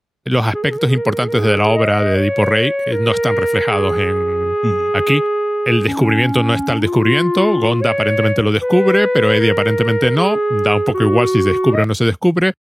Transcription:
0, 0, Header, 1, 2, 480
1, 0, Start_track
1, 0, Key_signature, -5, "major"
1, 0, Tempo, 834492
1, 308, Time_signature, 3, 2, 24, 8
1, 785, Tempo, 775194
1, 2225, Tempo, 841515
1, 2705, Tempo, 1342282
1, 3185, Tempo, 970874
1, 4145, Tempo, 808625
1, 4625, Tempo, 777202
1, 6613, End_track
2, 0, Start_track
2, 0, Title_t, "Clarinet"
2, 0, Program_c, 0, 71
2, 313, Note_on_c, 0, 68, 38
2, 364, Note_on_c, 0, 70, 41
2, 372, Note_off_c, 0, 68, 0
2, 408, Note_on_c, 0, 68, 38
2, 416, Note_off_c, 0, 70, 0
2, 453, Note_on_c, 0, 70, 40
2, 461, Note_off_c, 0, 68, 0
2, 510, Note_on_c, 0, 68, 41
2, 519, Note_off_c, 0, 70, 0
2, 557, Note_on_c, 0, 70, 44
2, 566, Note_off_c, 0, 68, 0
2, 607, Note_on_c, 0, 68, 39
2, 616, Note_off_c, 0, 70, 0
2, 647, Note_on_c, 0, 70, 40
2, 656, Note_off_c, 0, 68, 0
2, 700, Note_on_c, 0, 68, 41
2, 708, Note_off_c, 0, 70, 0
2, 737, Note_on_c, 0, 70, 39
2, 746, Note_off_c, 0, 68, 0
2, 775, Note_on_c, 0, 68, 50
2, 784, Note_off_c, 0, 70, 0
2, 1026, Note_on_c, 0, 75, 48
2, 1036, Note_off_c, 0, 68, 0
2, 1276, Note_on_c, 0, 73, 50
2, 1285, Note_off_c, 0, 75, 0
2, 1749, Note_on_c, 0, 70, 68
2, 1758, Note_off_c, 0, 73, 0
2, 2235, Note_on_c, 0, 68, 56
2, 2244, Note_off_c, 0, 70, 0
2, 3185, Note_off_c, 0, 68, 0
2, 3188, Note_on_c, 0, 61, 43
2, 3669, Note_on_c, 0, 65, 50
2, 3677, Note_off_c, 0, 61, 0
2, 4150, Note_on_c, 0, 73, 54
2, 4159, Note_off_c, 0, 65, 0
2, 4517, Note_off_c, 0, 73, 0
2, 4618, Note_on_c, 0, 71, 56
2, 5101, Note_on_c, 0, 70, 57
2, 5110, Note_off_c, 0, 71, 0
2, 5577, Note_off_c, 0, 70, 0
2, 5581, Note_on_c, 0, 68, 55
2, 6045, Note_off_c, 0, 68, 0
2, 6056, Note_on_c, 0, 66, 57
2, 6548, Note_on_c, 0, 75, 68
2, 6557, Note_off_c, 0, 66, 0
2, 6613, Note_off_c, 0, 75, 0
2, 6613, End_track
0, 0, End_of_file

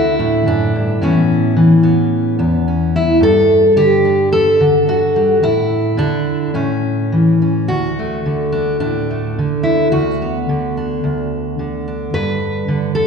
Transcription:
0, 0, Header, 1, 2, 480
1, 0, Start_track
1, 0, Key_signature, 2, "major"
1, 0, Tempo, 552995
1, 876, Time_signature, 4, 2, 24, 8
1, 5195, Tempo, 564972
1, 8555, Tempo, 548446
1, 11290, End_track
2, 0, Start_track
2, 0, Title_t, "Steel-string acoustic guitar"
2, 0, Program_c, 0, 25
2, 0, Note_on_c, 0, 38, 71
2, 0, Note_on_c, 0, 50, 46
2, 0, Note_on_c, 0, 64, 85
2, 0, Note_on_c, 0, 66, 89
2, 166, Note_off_c, 0, 66, 0
2, 166, Note_on_c, 0, 45, 62
2, 170, Note_on_c, 0, 62, 45
2, 396, Note_off_c, 0, 38, 0
2, 400, Note_on_c, 0, 42, 60
2, 404, Note_off_c, 0, 62, 0
2, 413, Note_on_c, 0, 62, 82
2, 639, Note_off_c, 0, 42, 0
2, 658, Note_on_c, 0, 43, 61
2, 871, Note_off_c, 0, 45, 0
2, 880, Note_off_c, 0, 50, 0
2, 881, Note_on_c, 0, 45, 73
2, 883, Note_off_c, 0, 62, 0
2, 886, Note_off_c, 0, 43, 0
2, 888, Note_off_c, 0, 64, 0
2, 888, Note_on_c, 0, 52, 50
2, 892, Note_on_c, 0, 61, 78
2, 896, Note_on_c, 0, 59, 47
2, 1347, Note_off_c, 0, 52, 0
2, 1358, Note_on_c, 0, 52, 68
2, 1579, Note_off_c, 0, 59, 0
2, 1590, Note_on_c, 0, 59, 48
2, 2064, Note_off_c, 0, 59, 0
2, 2073, Note_off_c, 0, 45, 0
2, 2073, Note_on_c, 0, 40, 64
2, 2076, Note_on_c, 0, 59, 49
2, 2315, Note_off_c, 0, 61, 0
2, 2325, Note_on_c, 0, 61, 47
2, 2568, Note_on_c, 0, 64, 90
2, 2763, Note_off_c, 0, 40, 0
2, 2763, Note_off_c, 0, 59, 0
2, 2764, Note_off_c, 0, 52, 0
2, 2768, Note_off_c, 0, 61, 0
2, 2782, Note_on_c, 0, 43, 74
2, 2798, Note_off_c, 0, 64, 0
2, 2804, Note_on_c, 0, 69, 107
2, 3266, Note_on_c, 0, 50, 66
2, 3269, Note_off_c, 0, 69, 0
2, 3272, Note_on_c, 0, 67, 107
2, 3515, Note_on_c, 0, 62, 47
2, 3750, Note_off_c, 0, 67, 0
2, 3754, Note_on_c, 0, 69, 101
2, 3987, Note_off_c, 0, 50, 0
2, 3997, Note_on_c, 0, 50, 67
2, 4237, Note_off_c, 0, 62, 0
2, 4242, Note_on_c, 0, 66, 93
2, 4479, Note_on_c, 0, 55, 46
2, 4682, Note_off_c, 0, 43, 0
2, 4688, Note_off_c, 0, 50, 0
2, 4711, Note_on_c, 0, 45, 73
2, 4714, Note_off_c, 0, 69, 0
2, 4717, Note_off_c, 0, 55, 0
2, 4717, Note_on_c, 0, 64, 101
2, 4719, Note_off_c, 0, 66, 0
2, 5185, Note_on_c, 0, 50, 66
2, 5193, Note_off_c, 0, 45, 0
2, 5195, Note_on_c, 0, 62, 87
2, 5667, Note_on_c, 0, 45, 72
2, 5669, Note_off_c, 0, 50, 0
2, 5669, Note_off_c, 0, 62, 0
2, 5673, Note_on_c, 0, 61, 70
2, 5674, Note_off_c, 0, 64, 0
2, 6162, Note_on_c, 0, 52, 59
2, 6402, Note_off_c, 0, 61, 0
2, 6412, Note_on_c, 0, 61, 43
2, 6621, Note_off_c, 0, 52, 0
2, 6624, Note_off_c, 0, 61, 0
2, 6638, Note_on_c, 0, 66, 86
2, 6644, Note_on_c, 0, 38, 62
2, 6648, Note_off_c, 0, 45, 0
2, 6898, Note_on_c, 0, 57, 37
2, 7124, Note_on_c, 0, 50, 56
2, 7352, Note_on_c, 0, 62, 73
2, 7577, Note_off_c, 0, 62, 0
2, 7587, Note_on_c, 0, 62, 75
2, 7594, Note_on_c, 0, 45, 54
2, 7835, Note_off_c, 0, 57, 0
2, 7840, Note_off_c, 0, 66, 0
2, 7846, Note_on_c, 0, 57, 42
2, 8074, Note_off_c, 0, 50, 0
2, 8076, Note_off_c, 0, 45, 0
2, 8084, Note_on_c, 0, 50, 55
2, 8295, Note_on_c, 0, 64, 76
2, 8528, Note_off_c, 0, 57, 0
2, 8533, Note_off_c, 0, 64, 0
2, 8537, Note_on_c, 0, 66, 80
2, 8538, Note_off_c, 0, 38, 0
2, 8545, Note_off_c, 0, 62, 0
2, 8548, Note_on_c, 0, 38, 64
2, 8799, Note_on_c, 0, 59, 39
2, 9027, Note_off_c, 0, 50, 0
2, 9037, Note_on_c, 0, 50, 59
2, 9283, Note_on_c, 0, 62, 46
2, 9505, Note_off_c, 0, 38, 0
2, 9515, Note_on_c, 0, 38, 59
2, 9990, Note_off_c, 0, 50, 0
2, 9995, Note_off_c, 0, 66, 0
2, 10001, Note_on_c, 0, 50, 56
2, 10246, Note_off_c, 0, 62, 0
2, 10250, Note_on_c, 0, 62, 43
2, 10454, Note_off_c, 0, 59, 0
2, 10474, Note_off_c, 0, 38, 0
2, 10477, Note_on_c, 0, 43, 67
2, 10480, Note_on_c, 0, 71, 102
2, 10945, Note_off_c, 0, 50, 0
2, 10955, Note_on_c, 0, 50, 61
2, 11185, Note_off_c, 0, 71, 0
2, 11189, Note_on_c, 0, 69, 92
2, 11290, Note_off_c, 0, 43, 0
2, 11290, Note_off_c, 0, 50, 0
2, 11290, Note_off_c, 0, 62, 0
2, 11290, Note_off_c, 0, 69, 0
2, 11290, End_track
0, 0, End_of_file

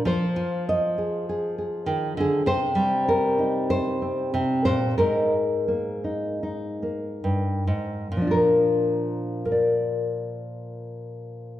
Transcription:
0, 0, Header, 1, 2, 480
1, 0, Start_track
1, 0, Tempo, 606673
1, 40, Time_signature, 4, 2, 24, 8
1, 2919, Tempo, 645856
1, 3879, Tempo, 688863
1, 4359, Tempo, 746269
1, 4839, Tempo, 816327
1, 5319, Tempo, 882353
1, 7693, End_track
2, 0, Start_track
2, 0, Title_t, "Nylon-string guitar"
2, 0, Program_c, 0, 24
2, 42, Note_on_c, 0, 53, 68
2, 54, Note_on_c, 0, 72, 101
2, 286, Note_on_c, 0, 65, 61
2, 534, Note_off_c, 0, 72, 0
2, 544, Note_on_c, 0, 75, 91
2, 775, Note_on_c, 0, 68, 48
2, 1013, Note_off_c, 0, 68, 0
2, 1023, Note_on_c, 0, 68, 57
2, 1243, Note_off_c, 0, 68, 0
2, 1253, Note_on_c, 0, 68, 45
2, 1474, Note_on_c, 0, 51, 63
2, 1715, Note_off_c, 0, 51, 0
2, 1718, Note_on_c, 0, 50, 56
2, 1723, Note_off_c, 0, 68, 0
2, 1743, Note_on_c, 0, 68, 86
2, 1931, Note_off_c, 0, 65, 0
2, 1945, Note_off_c, 0, 50, 0
2, 1948, Note_on_c, 0, 48, 63
2, 1951, Note_off_c, 0, 75, 0
2, 1954, Note_on_c, 0, 72, 110
2, 1958, Note_off_c, 0, 53, 0
2, 1968, Note_off_c, 0, 68, 0
2, 2177, Note_on_c, 0, 55, 63
2, 2430, Note_off_c, 0, 72, 0
2, 2440, Note_on_c, 0, 70, 89
2, 2678, Note_on_c, 0, 63, 47
2, 2923, Note_off_c, 0, 70, 0
2, 2928, Note_on_c, 0, 72, 111
2, 3164, Note_on_c, 0, 60, 44
2, 3387, Note_off_c, 0, 48, 0
2, 3400, Note_on_c, 0, 48, 71
2, 3624, Note_off_c, 0, 72, 0
2, 3633, Note_on_c, 0, 72, 105
2, 3637, Note_off_c, 0, 48, 0
2, 3640, Note_on_c, 0, 46, 59
2, 3842, Note_off_c, 0, 55, 0
2, 3852, Note_off_c, 0, 63, 0
2, 3855, Note_off_c, 0, 60, 0
2, 3873, Note_off_c, 0, 72, 0
2, 3876, Note_on_c, 0, 70, 88
2, 3881, Note_off_c, 0, 46, 0
2, 3883, Note_on_c, 0, 44, 61
2, 3886, Note_on_c, 0, 56, 45
2, 3891, Note_on_c, 0, 58, 46
2, 3895, Note_on_c, 0, 63, 44
2, 4120, Note_off_c, 0, 56, 0
2, 4358, Note_off_c, 0, 58, 0
2, 4365, Note_on_c, 0, 58, 46
2, 4591, Note_off_c, 0, 63, 0
2, 4598, Note_on_c, 0, 63, 43
2, 4839, Note_off_c, 0, 63, 0
2, 4847, Note_on_c, 0, 63, 51
2, 5072, Note_off_c, 0, 58, 0
2, 5079, Note_on_c, 0, 58, 43
2, 5320, Note_off_c, 0, 44, 0
2, 5322, Note_on_c, 0, 43, 54
2, 5556, Note_off_c, 0, 43, 0
2, 5559, Note_on_c, 0, 44, 52
2, 5771, Note_off_c, 0, 63, 0
2, 5795, Note_off_c, 0, 70, 0
2, 5798, Note_off_c, 0, 44, 0
2, 5800, Note_on_c, 0, 46, 55
2, 5828, Note_on_c, 0, 53, 53
2, 5852, Note_off_c, 0, 58, 0
2, 5854, Note_on_c, 0, 62, 52
2, 5883, Note_on_c, 0, 65, 46
2, 5905, Note_on_c, 0, 70, 78
2, 6521, Note_off_c, 0, 70, 0
2, 6525, Note_off_c, 0, 62, 0
2, 6527, Note_on_c, 0, 70, 70
2, 6559, Note_off_c, 0, 65, 0
2, 6561, Note_on_c, 0, 74, 58
2, 7693, Note_off_c, 0, 46, 0
2, 7693, Note_off_c, 0, 53, 0
2, 7693, Note_off_c, 0, 70, 0
2, 7693, Note_off_c, 0, 74, 0
2, 7693, End_track
0, 0, End_of_file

